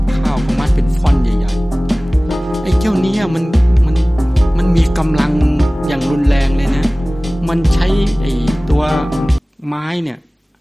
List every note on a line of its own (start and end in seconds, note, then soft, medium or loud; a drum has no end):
0.00 0.64 F1 medium
0.00 1.10 D#3 medium
0.00 0.66 F3 medium
0.00 1.10 G3 medium
0.00 0.08 C4 medium
0.00 1.10 C4 medium
0.00 1.10 G4 loud
0.07 0.18 C4 medium
0.07 snare soft
0.07 shaker soft
0.25 snare medium
0.25 closed hi-hat medium
0.25 shaker soft
0.37 snare medium
0.37 closed hi-hat medium
0.48 0.65 C4 medium
0.48 snare loud
0.48 closed hi-hat medium
0.48 shaker soft
0.58 snare medium
0.58 closed hi-hat medium
0.66 1.04 F1 medium
0.66 0.89 F3 medium
0.66 closed hi-hat medium
0.66 shaker medium
0.89 shaker soft
1.03 2.25 F3 medium
1.03 kick loud
1.03 closed hi-hat medium
1.03 shaker medium
1.07 3.32 F1 loud
1.07 1.21 F3 medium
1.07 2.27 D#4 medium
1.12 2.29 G#4 medium
1.31 shaker soft
1.48 1.70 F3 medium
1.48 closed hi-hat medium
1.72 2.11 C3 loud
1.72 shaker medium
1.89 snare loud
1.89 closed hi-hat medium
1.89 shaker medium
2.13 2.23 D#3 medium
2.13 kick medium
2.13 shaker soft
2.29 2.54 F3 medium
2.29 2.45 F3 medium
2.29 2.55 D#4 medium
2.29 closed hi-hat medium
2.33 2.56 G#4 loud
2.54 closed hi-hat soft
2.54 shaker medium
2.72 2.93 F3 medium
2.72 kick loud
2.72 closed hi-hat medium
2.72 shaker medium
2.95 3.34 C3 loud
2.95 closed hi-hat soft
2.95 shaker soft
3.13 closed hi-hat medium
3.36 3.47 D#3 medium
3.36 shaker medium
3.53 4.33 A#1 loud
3.53 3.68 F3 medium
3.53 snare loud
3.53 closed hi-hat medium
3.53 shaker medium
3.77 kick medium
3.77 shaker soft
3.95 4.16 F3 medium
3.95 closed hi-hat medium
4.18 4.57 C3 loud
4.18 shaker medium
4.33 6.20 F1 loud
4.33 5.54 F3 medium
4.33 kick loud
4.33 closed hi-hat medium
4.33 shaker medium
4.37 5.56 D#4 medium
4.41 5.58 G#4 medium
4.59 4.70 D#3 medium
4.59 shaker soft
4.77 4.91 F3 medium
4.77 kick medium
4.77 closed hi-hat medium
5.02 shaker medium
5.18 5.40 F3 medium
5.18 snare loud
5.18 closed hi-hat medium
5.18 shaker medium
5.41 5.81 C3 loud
5.41 kick medium
5.41 shaker soft
5.59 5.83 F3 medium
5.59 5.84 D#4 medium
5.59 kick medium
5.59 closed hi-hat medium
5.63 5.85 G#4 loud
5.83 5.93 D#3 medium
5.83 shaker medium
6.00 6.14 F3 medium
6.00 closed hi-hat medium
6.00 shaker medium
6.24 7.63 F1 loud
6.24 shaker soft
6.41 6.63 F3 medium
6.41 closed hi-hat medium
6.65 7.04 C3 loud
6.65 snare soft
6.65 shaker medium
6.83 snare loud
6.83 closed hi-hat medium
6.83 shaker medium
7.06 7.16 D#3 medium
7.06 shaker soft
7.24 7.38 F3 medium
7.24 closed hi-hat medium
7.47 shaker medium
7.61 9.38 F1 loud
7.61 8.82 D#3 medium
7.61 kick loud
7.61 closed hi-hat medium
7.61 shaker medium
7.65 7.86 F3 medium
7.65 8.85 C4 medium
7.70 8.87 G4 medium
7.89 8.28 C3 loud
7.89 shaker soft
8.06 closed hi-hat medium
8.30 8.40 D#3 medium
8.30 shaker medium
8.47 8.61 F3 medium
8.47 snare loud
8.47 closed hi-hat medium
8.47 shaker medium
8.70 kick medium
8.70 shaker soft
8.87 9.12 D#3 loud
8.87 9.10 F3 medium
8.87 9.13 C4 medium
8.87 closed hi-hat medium
8.91 9.14 G4 loud
9.12 9.38 C3 loud
9.12 closed hi-hat soft
9.12 shaker medium
9.29 kick loud
9.29 closed hi-hat medium
9.29 shaker medium